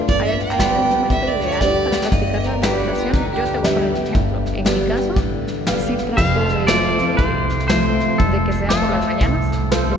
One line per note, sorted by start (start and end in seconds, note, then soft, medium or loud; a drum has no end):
0.08 0.89 G1 medium
0.08 1.06 G2 medium
0.08 0.24 D5 loud
0.08 kick loud
0.08 snare soft
0.25 0.42 E5 medium
0.40 1.08 G5 loud
0.40 snare soft
0.50 snare soft
0.59 0.89 D3 medium
0.59 0.89 G3 medium
0.59 0.89 B3 medium
0.59 0.84 F4 medium
0.59 1.01 G4 medium
0.59 0.88 G4 medium
0.59 1.01 B4 medium
0.59 2.10 B4 medium
0.59 1.01 D5 medium
0.59 2.11 D5 medium
0.59 kick medium
0.59 snare loud
0.59 hi-hat pedal medium
0.84 2.10 G4 medium
0.90 1.10 B3 medium
0.90 1.09 G4 medium
0.90 snare soft
1.10 1.91 D2 medium
1.10 1.60 D3 medium
1.10 1.29 E5 medium
1.10 kick loud
1.10 snare soft
1.28 1.44 D5 medium
1.41 2.10 D5 loud
1.41 snare soft
1.51 snare soft
1.61 1.90 D3 medium
1.61 1.91 G3 medium
1.61 1.91 B3 medium
1.61 2.02 G4 medium
1.61 1.90 G4 medium
1.61 2.02 B4 medium
1.61 2.02 D5 medium
1.61 kick medium
1.61 snare medium
1.61 hi-hat pedal medium
1.91 2.12 B3 soft
1.91 2.11 G4 medium
1.91 snare medium
2.02 snare medium
2.12 2.93 G1 medium
2.12 3.09 G2 medium
2.12 2.47 D#5 medium
2.12 kick loud
2.12 snare soft
2.43 2.65 A#4 medium
2.43 snare soft
2.62 2.92 D3 medium
2.62 2.92 G3 medium
2.62 2.92 B3 medium
2.62 6.14 G4 medium
2.62 3.04 G4 medium
2.62 2.81 G4 medium
2.62 2.92 G4 loud
2.62 3.04 B4 medium
2.62 6.14 B4 medium
2.62 3.04 D5 medium
2.62 6.15 D5 medium
2.62 snare loud
2.62 hi-hat pedal medium
2.80 2.96 F#4 medium
2.93 3.13 B3 soft
2.93 3.13 F4 medium
2.93 3.12 G4 medium
2.93 snare soft
3.14 3.94 D2 medium
3.14 3.63 D3 medium
3.14 3.30 D#4 medium
3.14 kick loud
3.14 snare soft
3.31 3.57 G4 medium
3.45 snare soft
3.64 3.93 D3 medium
3.64 3.94 G3 medium
3.64 3.94 B3 medium
3.64 4.05 G4 medium
3.64 3.93 G4 medium
3.64 4.05 B4 medium
3.64 4.05 E5 loud
3.64 snare loud
3.64 hi-hat pedal medium
3.94 4.14 B3 medium
3.94 4.13 G4 medium
3.94 snare soft
4.05 snare soft
4.15 4.95 G1 medium
4.15 5.12 G2 medium
4.15 kick loud
4.15 snare soft
4.46 snare soft
4.65 4.95 D3 medium
4.65 4.95 G3 loud
4.65 4.95 B3 loud
4.65 5.07 G4 medium
4.65 4.95 G4 medium
4.65 5.07 B4 medium
4.65 5.07 D5 medium
4.65 snare loud
4.65 hi-hat pedal medium
4.96 5.16 B3 soft
4.96 5.15 G4 medium
4.96 snare soft
5.16 5.59 A1 medium
5.16 5.65 D3 medium
5.16 kick loud
5.16 snare soft
5.47 snare soft
5.67 6.10 G1 medium
5.67 5.96 D3 medium
5.67 5.97 G3 medium
5.67 5.97 B3 medium
5.67 6.08 G4 medium
5.67 5.96 G4 medium
5.67 6.08 B4 medium
5.67 6.08 F5 loud
5.67 snare loud
5.67 hi-hat pedal medium
5.97 6.17 B3 soft
5.97 6.16 G4 medium
5.97 snare soft
6.17 6.98 F1 medium
6.17 7.15 F2 medium
6.17 6.42 G4 medium
6.17 6.38 B4 medium
6.17 6.67 F5 loud
6.17 9.96 F5 medium
6.17 kick loud
6.17 snare soft
6.17 crash loud
6.38 9.96 C5 medium
6.42 9.96 A4 medium
6.49 snare soft
6.67 6.97 F3 medium
6.67 6.98 A3 medium
6.67 6.98 C4 medium
6.67 7.09 F4 medium
6.67 6.97 F4 medium
6.67 7.09 A4 medium
6.67 7.09 C5 medium
6.67 7.15 D5 loud
6.67 snare loud
6.67 hi-hat pedal medium
6.98 7.19 C4 medium
6.98 7.18 F4 medium
6.98 snare soft
7.17 7.99 C2 medium
7.17 8.16 C3 medium
7.17 7.67 C5 loud
7.17 kick loud
7.17 snare soft
7.50 snare soft
7.60 snare soft
7.68 8.18 F3 medium
7.68 8.18 A3 medium
7.68 8.18 C4 loud
7.68 8.10 F4 medium
7.68 8.19 F4 medium
7.68 8.10 A4 medium
7.68 8.21 C5 loud
7.68 8.10 C5 medium
7.68 snare loud
7.68 hi-hat pedal medium
8.00 snare soft
8.18 9.00 F1 medium
8.18 9.17 F2 medium
8.18 8.66 A4 medium
8.18 kick loud
8.18 snare soft
8.51 snare soft
8.69 9.19 F3 medium
8.69 9.19 A3 medium
8.69 9.20 C4 medium
8.69 9.12 F4 medium
8.69 9.20 F4 loud
8.69 9.96 A4 medium
8.69 9.12 A4 medium
8.69 9.12 C5 medium
8.69 snare loud
8.69 hi-hat pedal medium
9.01 snare soft
9.21 9.96 C2 medium
9.21 9.70 A2 medium
9.21 kick loud
9.21 snare soft
9.52 snare soft
9.71 9.96 B2 medium
9.71 9.96 F4 medium
9.71 9.96 A4 medium
9.71 9.96 C5 loud
9.71 snare loud
9.71 hi-hat pedal medium